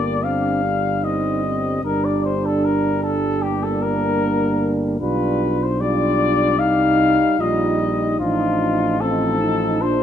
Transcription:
Already playing: G1 G3 A#3 D4 D5
0.24 C4 F5
0.63 D4
1.02 C4 D#4 D#5
1.44 C4
1.83 G1 G3 D4 A#4
2.05 D5
2.25 C5
2.46 A4
2.64 A#4
3.03 A4
3.42 A#3 G4
3.63 A4
3.82 A#4
5.00 B1 G3 D4 F4 B4
5.63 C5
5.81 G3 D4 F4 D5
6.59 C2 G3 D#4 F5
7.39 A#1 G3 D#4 F4 D#5
7.81 D#4
8.20 A1 F3 D4 D#4 F4
9.00 F3 C4 D#4 A4
9.41 D#4
9.81 A#1 F3 D4 F4 C5

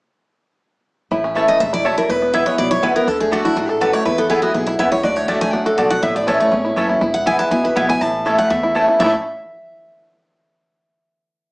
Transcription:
1.11 A1 A2 E4
1.24 C#4
1.35 E3 A3 C#4 E4 A4 C#5 A5
1.48 A3 D#5
1.60 E1 G#2 A4 E5
1.73 E4 D5
1.85 F#2 A3 E4 A4 C#5 A5
1.98 E4 A#4
2.09 E1 E2 E4 B4
2.22 B3
2.33 E3 G#3 B3 E4 B4 E5 G#5
2.46 B3 C#5
2.58 B1 B2 E4 D5
2.71 E4 C#5
2.82 C#2 E3 G#3 B3 E4 B4 G#5
2.95 B3 E4 A#4
3.07 D2 D3 D4 A4
3.20 A3 G#4
3.31 D3 A3 D4 F#4 A4 D5 A5
3.45 E4 F#4
3.56 A1 G#2 D4 F#4
3.69 A4
3.80 F#2 A3 F#4 B4 D5 A5
3.93 A3 C#5
4.05 E2 E4 B4
4.18 B3 A4
4.29 E3 G#3 B3 E4 G#4 B4 G#5
4.42 B3 F#4
4.54 B1 B2 E4 G#4
4.67 E4
4.79 C#2 C#3 B3 E4 B4 E5 G#5
4.92 E4 C#5
5.03 D2 D3 F#4 D5
5.16 A3 C#5
5.28 D2 D3 A3 D4 F#4 D5 E5 A5
5.41 A3 G#5
5.53 C#2 F#2 D4 F#5
5.66 F#4 A4
5.77 B1 B2 A3 F#4 A4 D5 A5
5.90 F#4 F#5
6.02 A1 A2 E4 E5
6.15 A3 D5
6.26 E3 A3 C#4 E4 C#5 A5
6.40 A3 C#5
6.51 G#1 E2 C#4
6.65 E4
6.76 F#1 E3 A3 C#4 E4 A4 C#5 A5
6.89 E4
7.01 E1 E2 E4
7.14 F#5
7.26 E3 G#3 B3 E4 B4 G#5
7.39 B3 A5
7.51 C#2 B2 E4 G#5
7.64 E4 B4
7.75 B1 E3 G#3 B3 E4 B4 E5 G#5
7.89 B3 E4 G#5
8.01 A1 A2 E4 A5
8.25 E3 A3 C#4 E4 A4 C#5 A5
8.38 A3 C#4 E4 F#5
8.50 E2 A4 E5
8.63 E4
8.75 E3 A3 C#4 E4 A4 C#5 A5
8.88 E4
8.99 A1 A2 E3 A3 C#4 E4 C#5 E5 A5
9.04 E4 A4

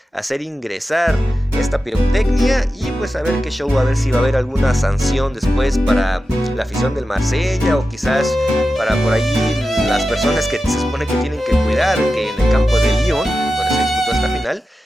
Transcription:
1.07 F#1 C#3 E3 F#3 A3 C#4 E4 F#4 A4
1.52 C#3 E3 F#3 A3 C#4 E4 F#4 A4
1.95 E1 E3 G3 B3 D4 E4 G4 B4
2.24 B3 D4 G4
2.38 E3 G3 B3 D4 E4 G4 B4
2.81 B1 B2 F#3 A3 D#4 F#4 B4
3.26 B2 F#3 A3 D#4 F#4 B4
3.68 A1 E3 G3 C#4 E4 A4
3.96 C#4 E4 A4
4.13 E3 G3 C#4 E4 A4
4.55 F#1 C#3 E3 F#3 A3 C#4 E4 F#4 A4
4.99 C#3 E3 F#3 A3 C#4 E4 F#4 A4
5.43 E1 E3 G3 B3 D4 E4 G4 B4
5.72 B3 D4 G4
5.87 E3 G3 B3 D4 E4 G4 B4
6.29 B1 B2 F#3 A3 D#4 F#4 B4
6.74 B2 F#3 A3 D#4 F#4 B4
7.16 A1 E3 G3 C#4 E4 A4
7.44 C#4 E4 A4
7.60 E3 G3 C#4 E4 A4
8.03 D2 D3 A3 C4 F#4 A4 C5
8.48 D3 A3 C4 F#4 A4
8.76 D5
8.90 A1 D3 A3 C4 F#4 A4
9.35 D3 A3 C4 F#4 A4
9.64 E5
9.77 G1 D3 F3 B3 D4 G4
9.88 F#5
9.99 E5
10.09 D5
10.16 E5
10.22 D3 F3 B3 D4 G4 D5
10.64 D2 D3 F3 B3 D4 G4 B4
11.09 D3 F3 B3 D4 G4
11.36 C5
11.52 D2 D3 A3 C4 F#4 A4
11.80 D5
11.95 D3 A3 C4 F#4 A4 C5
12.24 B4
12.38 A1 D3 A3 C4 F#4 A4 C5
12.68 D5
12.82 D3 A3 C4 F#4 A4
13.04 D5
13.11 E5
13.25 D2 D3 A3 C4 F#4 A4 F#5
13.70 D3 A3 C4 F#4 A4
14.12 B1 D3 A3 C4 F#4 A4

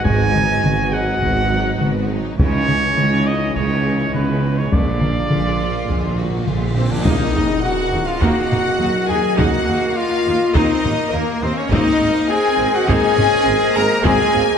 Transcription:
Already playing: G#3 F#4 B4 D#5
0.03 G#1 G#2 G#3 B3 F#4 G#4 G#5, taiko
0.33 F#3 D#4, taiko mid
0.62 G#1 G#2 G#3 B3 F#4, taiko mid
0.93 F#3 D#4 F#4 F#5
1.21 G#1 G#2 G#3 B3 F#4, taiko
1.51 F#3 D#4
1.79 G#1 G#2 G#3 B3 F#4, taiko mid
2.09 F#3 D#4
2.38 C#2 C#3 D#3 G#3 C#4 E4 C#5 D#5, taiko
2.66 E3 C#4 D#4, taiko mid
2.97 C#2 C#3 D#3 G#3 E4, taiko mid
3.25 E3 C#4 D#4 D#5
3.54 C#2 C#3 D#3 G#3 C#4 E4 C#5, taiko
3.85 E3 C#4 D#4
4.12 C#2 C#3 D#3 G#3 B3 E4 B4, taiko mid
4.42 E3 C#4 D#4
4.58 C#4 C#5
4.71 A#1 A#2 D3 G#3 D4 F4 A#4 D5 F5, taiko, cymbal swell
5.01 A#2 F3 A#3, taiko mid
5.11 A#2
5.18 A#2
5.25 A#1 A#2 D3
5.30 A#1 A#2 G#3 F4, taiko mid
5.49 A#2
5.57 A#2 F3
5.61 A#2 A#3
5.70 A#2
5.78 A#2
5.86 A#1 A#2 D3, taiko
5.91 A#2 G#3
6.00 A#2
6.08 A#2
6.16 A#2 F3 A#3 F#4
6.23 A#2
6.30 A#2
6.37 A#2
6.45 A#1 A#2 D3 G#3 F4, taiko mid
6.53 A#2
6.60 A#2
6.67 A#2
6.75 A#2 F3 A#3 C4 C5
6.83 A#2
6.90 A#2 D4 D5
6.99 A#2
7.04 D#2 A#3 D#4 A#4 D#5, taiko, tam-tam, sub drop
7.34 D#2 A#3 D#4
7.63 F#4 F#5
7.92 D#2 A#3 D#4
8.05 F4 F5
8.21 D#2 A#3 D#4 F#4 F#5, taiko
8.51 D#2 A#3 D#4, taiko low-mid
8.79 D#2 F#3 A#3 D#4
9.08 D#2 A#3 D#4 G#4 G#5
9.37 D#2 A#3 D#4 F#4 F#5, taiko
9.68 D#2 A#3 D#4
9.96 F4 F5
10.26 D#2 A#3 D#4
10.54 D#2 A#3 C4 D#4 D#5, taiko
10.83 D#2 A#3 D#4, taiko low-mid
11.11 D#2 A#3 D#4 A#4
11.42 D#2 A#3 C4 D#4 C5
11.56 C#4 C#5
11.70 G#1 G#3 A#3 C4 D#4 A#4 C5 D#5, taiko
12.00 G#1 A#3 C4
12.29 C4 G#4 G#5
12.58 G#1 A#3 C4
12.74 F#4 F#5
12.87 G#1 A#3 C4 D#4 G#4 G#5, taiko
13.16 G#1 A#3 C4 C#4, taiko low-mid
13.45 G#1 A#3 C4
13.75 G#1 A#3 C4 A#4 A#5
14.04 G#1 A#3 C4 G#4 G#5, taiko
14.33 G#1 A#3 C4

